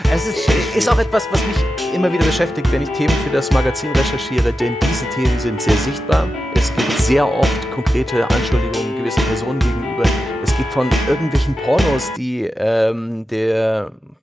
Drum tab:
HH |x---x---x---x---|x---x---x---x---|x---x---x---x---|x---x---x-------|
SD |----o-------o---|----o-------o---|----o-------o---|----o-------o-oo|
BD |o---o---o---o-o-|----o---o---o---|o---o---o---o---|o---o---o---o---|

HH |x---x---x---x---|x---x---x---x---|x---x---x---x---|
SD |----o-------o---|----o-------o---|----o-------o---|
BD |o---o---o---o-o-|----o---o---o---|o---o---o---o---|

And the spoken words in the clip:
Es ist, äh, ist auch etwas, was mich immer wieder beschäftigt, wenn ich Themen für das Magazin recherchiere, denn diese Themen sind sehr sichtbar. Es gibt sehr oft konkrete Anschuldigungen gewissen Personen gegenüber. Das geht von irgendwelchen Pornos, die ähm, der